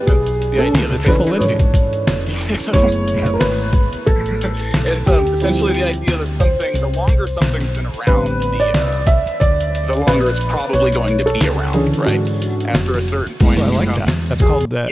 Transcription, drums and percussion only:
0.07 kick loud
0.07 closed hi-hat medium
0.26 closed hi-hat medium
0.42 closed hi-hat medium
0.60 closed hi-hat soft
0.74 snare loud
0.74 closed hi-hat medium
0.92 closed hi-hat soft
1.06 kick medium
1.06 closed hi-hat medium
1.27 closed hi-hat soft
1.42 closed hi-hat medium
1.59 kick medium
1.59 closed hi-hat medium
1.74 kick medium
1.74 closed hi-hat medium
1.93 closed hi-hat soft
2.07 snare loud
2.07 closed hi-hat medium
2.26 snare soft
2.26 closed hi-hat soft
2.41 closed hi-hat medium
2.60 closed hi-hat soft
2.74 kick loud
2.74 closed hi-hat medium
2.92 closed hi-hat medium
3.08 closed hi-hat medium
3.26 closed hi-hat soft
3.41 snare loud
3.41 closed hi-hat medium
3.58 closed hi-hat soft
3.73 kick medium
3.73 closed hi-hat medium
3.93 closed hi-hat soft
4.07 kick medium
4.07 closed hi-hat medium
4.26 closed hi-hat medium
4.41 closed hi-hat medium
4.59 closed hi-hat soft
4.74 snare loud
4.74 closed hi-hat loud
4.93 closed hi-hat soft
5.07 kick loud
5.07 closed hi-hat medium
5.27 closed hi-hat soft
5.40 closed hi-hat medium
5.59 closed hi-hat medium
5.74 closed hi-hat medium
5.93 closed hi-hat soft
6.08 snare loud
6.08 closed hi-hat medium
6.26 closed hi-hat soft
6.40 kick medium
6.40 closed hi-hat medium
6.60 closed hi-hat soft
6.75 closed hi-hat medium
6.94 closed hi-hat medium
7.08 kick medium
7.08 closed hi-hat medium
7.27 closed hi-hat medium
7.42 snare loud
7.42 closed hi-hat loud
7.61 snare soft
7.61 closed hi-hat soft
7.75 closed hi-hat medium
7.94 closed hi-hat soft
8.07 kick loud
8.07 closed hi-hat medium
8.26 closed hi-hat soft
8.42 closed hi-hat medium
8.60 closed hi-hat soft
8.74 snare loud
8.74 closed hi-hat medium
8.93 closed hi-hat soft
9.07 kick medium
9.07 closed hi-hat medium
9.27 closed hi-hat soft
9.41 kick loud
9.41 closed hi-hat medium
9.60 closed hi-hat medium
9.75 closed hi-hat medium
9.93 closed hi-hat soft
10.07 snare loud
10.07 closed hi-hat loud
10.26 closed hi-hat medium
10.41 closed hi-hat medium
10.60 closed hi-hat soft
10.73 closed hi-hat medium
10.92 closed hi-hat medium
11.08 closed hi-hat medium
11.27 closed hi-hat soft
11.41 snare loud
11.41 closed hi-hat medium
11.59 closed hi-hat soft
11.73 closed hi-hat medium
11.93 closed hi-hat soft
12.08 closed hi-hat medium
12.27 closed hi-hat medium
12.42 closed hi-hat medium
12.60 closed hi-hat medium
12.75 snare loud
12.75 closed hi-hat medium
12.94 snare soft
12.94 closed hi-hat medium
13.08 closed hi-hat medium
13.27 closed hi-hat soft
13.40 kick loud
13.40 closed hi-hat medium
13.40 crash medium
13.59 closed hi-hat medium
13.75 closed hi-hat medium
13.94 closed hi-hat soft
14.08 snare loud
14.08 closed hi-hat medium
14.26 closed hi-hat soft
14.40 kick medium
14.40 closed hi-hat medium
14.61 closed hi-hat soft

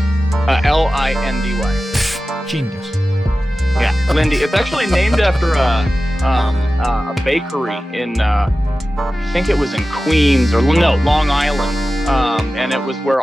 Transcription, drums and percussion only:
0.32 closed hi-hat soft
0.65 kick loud
0.97 closed hi-hat soft
1.63 closed hi-hat soft
1.95 finger snap medium
1.95 kick loud
2.28 closed hi-hat soft
2.93 closed hi-hat soft
3.26 kick loud
3.59 closed hi-hat soft
4.24 closed hi-hat soft
4.56 finger snap medium
4.56 kick loud
4.89 closed hi-hat soft
5.54 closed hi-hat soft
5.86 kick medium
6.19 closed hi-hat soft
6.85 closed hi-hat soft
7.17 finger snap medium
7.17 kick medium
7.50 closed hi-hat soft
8.15 closed hi-hat soft
8.47 kick medium
8.80 closed hi-hat soft
9.45 closed hi-hat soft
9.78 finger snap medium
9.78 kick medium
10.10 closed hi-hat soft
10.75 closed hi-hat soft
11.08 kick loud
11.41 closed hi-hat medium
12.06 closed hi-hat soft
12.38 finger snap medium
12.38 kick loud
12.71 closed hi-hat medium

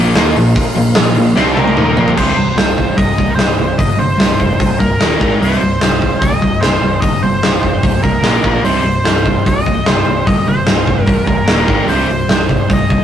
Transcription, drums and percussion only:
0.15 snare loud
0.15 open hi-hat medium
0.36 open hi-hat medium
0.56 kick loud
0.56 open hi-hat medium
0.75 open hi-hat medium
0.95 snare loud
0.95 open hi-hat medium
1.16 open hi-hat medium
1.36 snare medium
1.57 high tom medium
1.68 high tom medium
1.77 mid tom medium
1.97 floor tom loud
2.08 floor tom loud
2.17 kick loud
2.17 crash loud
2.58 snare loud
2.58 open hi-hat soft
2.78 kick medium
2.98 kick loud
2.98 open hi-hat medium
3.18 kick medium
3.39 snare loud
3.39 open hi-hat medium
3.79 kick loud
3.79 open hi-hat medium
4.20 snare loud
4.20 open hi-hat medium
4.40 kick medium
4.60 kick loud
4.60 open hi-hat medium
4.80 kick medium
5.01 snare loud
5.01 open hi-hat soft
5.21 kick loud
5.42 open hi-hat soft
5.81 snare loud
5.81 open hi-hat medium
6.02 kick medium
6.22 kick loud
6.22 open hi-hat soft
6.42 kick medium
6.63 snare loud
6.63 open hi-hat medium
7.02 kick loud
7.02 open hi-hat medium
7.43 snare loud
7.43 open hi-hat medium
7.63 kick medium
7.83 kick loud
7.83 open hi-hat medium
8.04 kick medium
8.24 snare loud
8.24 open hi-hat soft
8.44 kick loud
8.65 open hi-hat medium
9.05 snare loud
9.05 open hi-hat soft
9.26 kick medium
9.46 kick loud
9.46 open hi-hat medium
9.66 kick medium
9.86 snare loud
9.86 open hi-hat soft
10.27 kick loud
10.27 open hi-hat soft
10.67 snare loud
10.67 open hi-hat soft
10.87 kick medium
11.06 kick loud
11.06 open hi-hat medium
11.27 kick medium
11.48 snare loud
11.48 open hi-hat soft
11.68 kick loud
11.88 open hi-hat medium
12.29 snare medium
12.29 open hi-hat medium
12.49 kick medium
12.70 kick loud
12.70 open hi-hat soft
12.90 kick medium

